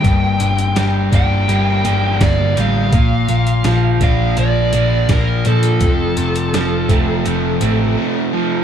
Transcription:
<<
  \new Staff \with { instrumentName = "Lead electric guitar" } { \time 4/4 \key bes \major \tempo 4 = 83 g''4. g''4. d''8 f''8~ | f''4. f''8 d''4 bes'8 a'8~ | a'2.~ a'8 r8 | }
  \new Staff \with { instrumentName = "Overdriven electric guitar" } { \clef bass \time 4/4 \key bes \major g,8 d8 g8 d'8 bes8 d'8 bes8 g8 | bes,8 bes,8 f8 d'8 bes8 d'8 bes8 f8 | f,8 c8 f8 c'8 a8 c'8 a8 f8 | }
  \new Staff \with { instrumentName = "Overdriven electric guitar" } { \clef bass \time 4/4 \key bes \major g,4 g8 bes8 g8 bes8 d8 g8 | bes,4 f8 bes8 f8 bes8 bes,8 f8 | f,4 f8 a8 f8 a8 c8 f8 | }
  \new Staff \with { instrumentName = "Picked electric bass" } { \clef bass \time 4/4 \key bes \major g,,8 g,,8 g,,8 g,,8 g,,8 g,,8 g,,8 a,,8 | bes,,8 bes,,8 bes,,8 bes,,8 bes,,8 bes,,8 bes,,8 bes,8 | f,,8 f,,8 f,,8 f,,8 f,,8 a,,8 r4 | }
  \new DrumStaff \with { instrumentName = "Drums" } \drummode { \time 4/4 <hh bd>8 hh16 hh16 <hh sn>8 <hh bd>8 hh8 hh8 <hh bd sn>8 hh8 | <hh bd>8 hh16 hh16 <hh sn>8 <hh bd>8 hh8 hh8 <hh bd sn>8 hh16 hh16 | <hh bd>8 hh16 hh16 <hh sn>8 <hh bd>8 hh8 hh8 r4 | }
>>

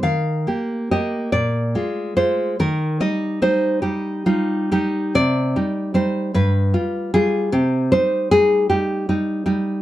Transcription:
\new Staff \with { instrumentName = "Nylon-string guitar" } { \time 6/8 \key ees \major \tempo 4. = 49 << { f''4 ees''8 d''4 c''8 | bes'8 ees''8 c''8 g'8 f'8 g'8 | d''4 c''8 b'4 aes'8 | g'8 c''8 aes'8 g'8 r4 | } \\ { ees8 <bes g'>8 <bes g'>8 bes,8 <aes f'>8 <aes f'>8 | ees8 <g ees'>8 <g ees'>8 <g ees'>8 <g ees'>8 <g ees'>8 | c8 <g ees'>8 <g ees'>8 g,8 <g f'>8 <g f'>8 | c8 <g ees'>8 <g ees'>8 <g ees'>8 <g ees'>8 <g ees'>8 | } >> }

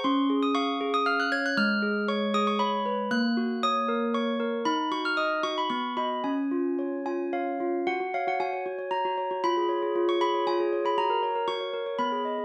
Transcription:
\new Staff \with { instrumentName = "Handbells" } { \time 3/4 \key des \major \tempo 4 = 116 << { c'''8. ees'''16 des'''8. ees'''16 f'''16 ges'''16 aes'''16 ges'''16 | \key fis \major eis'''4 cis'''8 dis'''16 cis'''16 b''4 | fis'''4 dis'''4 cis'''4 | b''8 cis'''16 eis'''16 dis'''8 cis'''16 b''16 cis'''8 b''8 |
gis''4. gis''8 eis''4 | fis''8 eis''16 fis''16 gis''4 ais''4 | b''4~ b''16 cis'''16 b''8 gis''8. b''16 | ais''4 cis'''4 b''4 | } \\ { des'8 aes'8 f''8 aes'8 f''8 des''8 | gis8 gis'8 cis''8 gis'8 cis''8 b'8 | ais8 fis'8 cis''8 ais'8 cis''8 ais'8 | dis'8 fis'8 dis''8 fis'8 b8 <fis' dis''>8 |
cis'8 eis'8 cis''8 eis'8 cis''8 eis'8 | fis'16 fis'16 cis''16 fis'16 fis'16 cis''16 fis'16 cis''16 fis'16 fis'16 cis''16 fis'16 | eis'16 gis'16 cis''16 gis'16 eis'16 cis''16 gis'16 cis''16 eis'16 gis'16 cis''16 gis'16 | fis'16 ais'16 cis''16 ais'16 fis'16 cis''16 ais'16 cis''16 b16 gis'16 dis''16 gis'16 | } >> }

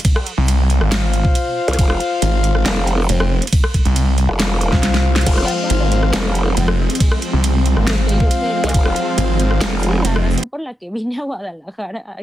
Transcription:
<<
  \new Staff \with { instrumentName = "Brass ensemble" } { \time 4/4 \key f \minor \tempo 4 = 138 r4. r16 <f' c'' f''>2~ <f' c'' f''>16~ | <f' c'' f''>2~ <f' c'' f''>16 <f' c'' f''>16 r4. | r4. r16 <f' c'' f''>2~ <f' c'' f''>16~ | <f' c'' f''>2~ <f' c'' f''>16 <f' c'' f''>16 r4. |
r4. r16 <f' c'' f''>2~ <f' c'' f''>16~ | <f' c'' f''>2~ <f' c'' f''>16 <f' c'' f''>16 r4. | }
  \new Staff \with { instrumentName = "Supersaw synth" } { \clef bass \time 4/4 \key f \minor r1 | r1 | r1 | <f aes c'>1~ |
<f aes c'>1~ | <f aes c'>1 | }
  \new Staff \with { instrumentName = "Detuned saw bass" } { \clef bass \time 4/4 \key f \minor r8. c,4 aes,,4 r4 r16 | r4 aes,,4 r4 f,,8. r16 | r8. c,4 r4 c,4~ c,16 | r4 aes,,4 r4 f,,8. r16 |
r8. c,4 aes,,4 r4 r16 | r4 aes,,4 r4 f,,8. r16 | }
  \new Staff \with { instrumentName = "Wobble bass" } { \clef bass \time 4/4 \key f \minor r2. r8. c,16 | f,,8 r4. f,,4 r4 | r4. r16 f,,4 r4 r16 | f,,8 r4. f,,4 r4 |
r2. r8. c,16 | f,,8 r4. f,,4 r4 | }
  \new DrumStaff \with { instrumentName = "Drums" } \drummode { \time 4/4 <hh bd cymr>16 ss16 hh8 <hh cymr>8 hh16 ss16 <hh cymr sn>8 hh16 bd16 <hh cymr>8. hh32 hh32 | <hh bd cymr>16 ss16 hh8 <hh cymr>8 hh16 ss16 <hh cymr sn>8 hh8 <hh cymr>16 ss8 hh32 hh32 | <hh bd cymr>16 ss16 <hh bd>16 hh16 <hh cymr>8 hh16 ss16 <hh cymr sn>8 hh16 <bd sn>16 <hh cymr sn>16 <hh sn>8 <hh sn>32 hh32 | <cymc hh bd cymr>16 ss16 hh8 <hh cymr>8 hh16 ss16 <hh cymr sn>8 hh8 <hh cymr>16 ss8 hh32 hh32 |
<hh bd cymr>16 ss16 hh8 <hh cymr>8 hh16 ss16 <hh cymr sn>8 hh16 bd16 <hh cymr>8. hh32 hh32 | <hh bd cymr>16 ss16 hh8 <hh cymr>8 hh16 ss16 <hh cymr sn>8 hh8 <hh cymr>16 ss8 hh16 | }
>>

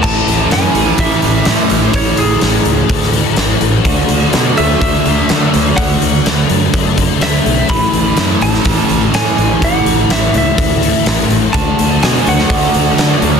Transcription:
<<
  \new Staff \with { instrumentName = "Clean electric guitar" } { \time 4/4 \key a \major \tempo 4 = 125 a''4 gis''4 e''2 | cis''8 gis'2 r4. | r4. e''8 e''2 | fis''4. r4. e''4 |
b''4. a''4. gis''4 | fis''4 e''8 e''2 r8 | a''4 gis''8 fis''2~ fis''8 | }
  \new Staff \with { instrumentName = "Distorted electric guitar" } { \time 4/4 \key a \major <a, e a>4 <a, e a>4 <a, e a>8 <e a>8 <a, e a>4 | <a, e a>4 <a, e a>4 <a, e a>8 <e a>8 <a, e a>4 | <d a d'>4 <d a d'>4 <d a d'>8 <a d'>8 <d a d'>4 | <d a d'>4 <d a d'>4 <d a d'>8 <a d'>8 <d a d'>4 |
<a, e a>4 <a, e a>4 <a, e a>8 <e a>8 <a, e a>4 | <a, e a>4 <a, e a>4 <a, e a>8 <e a>8 <a, e a>4 | <d a d'>4 <d a d'>4 <d a d'>8 <a d'>8 <d a d'>4 | }
  \new Staff \with { instrumentName = "Overdriven electric guitar" } { \time 4/4 \key a \major <a, e a cis' e'>1~ | <a, e a cis' e'>1 | <d a d' fis'>1~ | <d a d' fis'>1 |
<a, e a cis' e'>1~ | <a, e a cis' e'>1 | <d a d' fis'>1 | }
  \new Staff \with { instrumentName = "Fingered electric bass" } { \clef bass \time 4/4 \key a \major a,,8 a,,8 fis,8 a,,8 a,,8 a,,8 a,8 a,,8 | a,,8 a,,8 a,,8 cis,8 d,4 a,,8 a,,8 | d,8 d,8 b,8 d,8 d,8 d,8 d8 d,8 | d,8 d,8 d,8 fis,8 fis,4 d,8 b,,8 |
a,,8 a,,8 fis,8 a,,8 a,,8 a,,8 a,8 a,,8 | a,,8 a,,8 a,,8 cis,8 d,4 a,,8 a,,8 | d,8 d,8 b,8 d,8 d,8 d,8 d8 d,8 | }
  \new DrumStaff \with { instrumentName = "Drums" } \drummode { \time 4/4 <cymc bd>8 hho8 <hho sn>8 hho8 <hho bd>8 hho8 <hho sn>8 hho8 | <hho bd>8 hho8 <hho sn>8 hho8 <hho bd>16 sn16 hho8 <hho sn>8 hho8 | <hho bd>8 hho8 <hho sn>8 hho8 <hho bd>8 hho8 <hho sn>8 hho8 | <hho bd>8 hho8 <hho sn>8 hho8 <hho bd>8 <hho bd>8 <hho sn>8 hho8 |
<hho bd>8 hho8 <hho sn>8 hho16 sn16 <hho bd>8 hho8 <hho sn>8 hho8 | <hho bd>8 hho8 <hho sn>8 hho8 <hho bd>8 hho8 <hho sn>8 hho8 | <hho bd>8 hho8 <hho sn>8 hho16 sn16 <hho bd>8 hho8 <hho sn>8 hho8 | }
>>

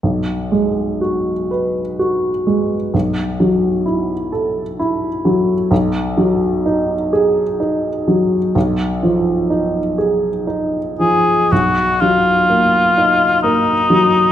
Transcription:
<<
  \new Staff \with { instrumentName = "Cor anglais" } { \time 3/4 \key b \lydian \tempo 4 = 63 r2. | r2. | r2. | r2 r8 gis'8 |
fis'8 eis'4. dis'4 | }
  \new Staff \with { instrumentName = "Grand piano" } { \time 3/4 \key b \lydian b,,8 gis8 fis'8 b'8 fis'8 gis8 | b,,8 fis8 e'8 a'8 e'8 fis8 | b,,8 fis8 dis'8 gis'8 dis'8 fis8 | b,,8 eis8 dis'8 gis'8 dis'8 eis8 |
b,,8 fis8 ais8 dis'8 ais8 fis8 | }
>>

